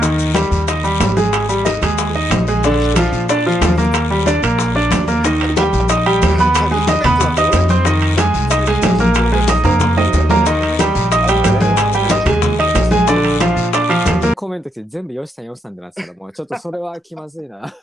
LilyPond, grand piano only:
\new Staff \with { instrumentName = "Grand piano" } { \time 4/4 \key ees \major \tempo 4 = 184 <ees ees'>4 <g g'>4 <ees' ees''>8 <g g'>4 <aes aes'>8~ | <aes aes'>8 <g g'>8 <ees' ees''>8 <aes aes'>4 <ees' ees''>4 <aes aes'>8 | <d d'>4 <f f'>4 <d' d''>8 <f f'>4 <bes bes'>8~ | <bes bes'>8 <g g'>8 <d' d''>8 <bes bes'>4 <d' d''>4 <bes bes'>8 |
<ees ees' ees''>4 <g g' g''>4 <ees' ees'' ees'''>8 <g g' g''>4 <ces' ces'' ces'''>8~ | <ces' ces'' ces'''>8 <aes aes' aes''>8 <ees' ees'' ees'''>8 <ces' ces'' ces'''>4 <ees' ees'' ees'''>4 <c' c'' c'''>8 | <ees ees' ees''>4 <aes aes' aes''>4 <ees' ees'' ees'''>8 <aes aes' aes''>4 <bes bes' bes''>8~ | <bes bes' bes''>8 <aes aes' aes''>8 <ees' ees'' ees'''>8 <bes bes' bes''>4 <ees' ees'' ees'''>4 <bes bes' bes''>8 |
<ees ees' ees''>4 <g g' g''>4 <ees' ees'' ees'''>8 <g g' g''>4 <aes aes' aes''>8~ | <aes aes' aes''>8 <g g' g''>8 <ees' ees'' ees'''>8 <aes aes' aes''>4 <ees' ees'' ees'''>4 <aes aes' aes''>8 | <d d' d''>4 <f f' f''>4 <d' d'' d'''>8 <f f' f''>4 <bes bes' bes''>8 | }